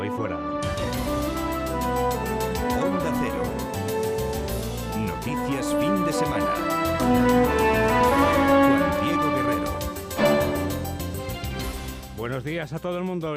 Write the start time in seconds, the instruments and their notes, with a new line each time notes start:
Already playing: timpani D3, cello section F#3, viola section B3, french horn section B3, violin section B4, clarinet B4, flute B5
0.16 double bass section D2, viola section C#4, french horn section C#4, violin section C#5, clarinet C#5, flute C#6
0.27 double bass section D2, french horn section D4, viola section D4, clarinet D5, violin section D5, flute D6
0.40 double bass section D2
0.51 double bass section D2
0.62 double bass section D2
0.73 double bass section D2
0.82 double bass section G2, cello section E3, viola section B3, french horn section B3, violin section B4, clarinet B4, flute B5
0.95 double bass section G2
1.04 double bass section G2, viola section D4, french horn section D4, violin section D5, clarinet D5, flute D6
1.18 double bass section G2
1.26 double bass section G2, cello section D3, viola section E4, french horn section E4, clarinet E5, violin section E5, flute E6
1.50 double bass section G2
1.61 double bass section G2
1.70 double bass section G2, cello section E3, viola section B3, french horn section B3, violin section B4, clarinet B4, flute B5
1.83 double bass section G2
1.93 double bass section G2
2.04 double bass section G2
2.13 double bass section F#2, cello section F#3, viola section A3, french horn section A3, violin section A4, clarinet A4, flute A5
2.23 double bass section F#2, french horn section G3
2.29 french horn section A3
2.36 double bass section F#2
2.47 double bass section F#2
2.57 double bass section F#2, cello section D3, viola section B3, french horn section B3, violin section B4, clarinet B4, flute B5
2.79 double bass section F#2, viola section C#4, french horn section C#4, violin section C#5, clarinet C#5, flute C#6
2.91 double bass section F#2, viola section D4, french horn section D4, violin section D5, clarinet D5, flute D6
3.02 double bass section G2, cello section E3, viola section B3, french horn section B3, violin section B4, clarinet B4, flute B5
3.14 double bass section G2
3.24 double bass section G2, viola section C#4, french horn section C#4, violin section C#5, clarinet C#5, flute C#6
3.34 double bass section G2, viola section B3, french horn section B3, violin section B4, clarinet B4, flute B5
3.46 double bass section A1, timpani A2, cello section F#3, french horn section A3, viola section A3, violin section A4, clarinet A4, flute A5
3.58 double bass section A1
3.70 double bass section A1
3.81 double bass section A1
3.91 double bass section A1, bassoon F#3
4.14 double bass section A1
4.25 double bass section A1
4.36 double bass section A1, bassoon G3
4.47 double bass section A1
4.59 double bass section A1, bassoon A3
4.71 double bass section A1, bassoon B3
4.81 double bass section D2, cello section E3, french horn section A3, viola section A3, violin section A4, clarinet A4, flute A5
4.92 double bass section D2
5.04 double bass section D2
5.15 double bass section D2
5.25 double bass section D2, cello section D3, viola section B3, french horn section B3, violin section B4, clarinet B4, flute B5
5.47 double bass section D2, viola section C#4, french horn section C#4, violin section C#5, clarinet C#5, flute C#6
5.58 double bass section D2, viola section D4, french horn section D4, violin section D5, clarinet D5, flute D6
5.70 double bass section D2, cello section F#3
5.81 double bass section D2
5.92 double bass section D2
6.03 double bass section D2
6.12 double bass section G2, cello section E3, french horn section B3, viola section B3, violin section B4, clarinet B4, flute B5
6.25 double bass section G2
6.34 double bass section G2, french horn section D4, viola section D4, violin section D5, clarinet D5, flute D6
6.46 double bass section G2
6.56 double bass section G2, cello section E3, viola section E4, french horn section E4, violin section E5, clarinet E5, flute E6
6.80 double bass section G2
6.91 double bass section G2
7.01 double bass section G2, cello section D3, viola section B3, french horn section B3, violin section B4, clarinet B4, flute B5
7.13 double bass section G2
7.24 double bass section G2
7.34 double bass section G2
7.44 double bass section F#2, viola section A3, french horn section A3, violin section A4, clarinet A4, flute A5
7.56 double bass section F#2
7.67 double bass section F#2
7.78 double bass section F#2
7.88 double bass section G2, cello section E3, viola section B3, french horn section B3, violin section B4, clarinet B4, flute B5
8.10 double bass section G2, viola section C#4, french horn section C#4, violin section C#5, clarinet C#5, flute C#6
8.21 double bass section G2, viola section D4, french horn section D4, violin section D5, clarinet D5, flute D6
8.33 double bass section A1, viola section C#4, french horn section C#4, violin section C#5, clarinet C#5, flute C#6
8.44 double bass section A1
8.55 double bass section A1
8.67 double bass section A1
8.78 double bass section D2, cello section F#3, viola section D4, french horn section D4, violin section D5, clarinet D5, flute D6
8.90 double bass section D2
9.02 double bass section D2
9.14 double bass section D2
9.25 double bass section D2
9.49 double bass section D2
9.61 double bass section D2
9.72 double bass section D2
9.83 double bass section D2
9.95 double bass section D2
10.07 double bass section D2
10.18 double bass section D2, cello section D2, timpani D3, viola section D4, french horn section D4, violin section D5, clarinet D5, flute D5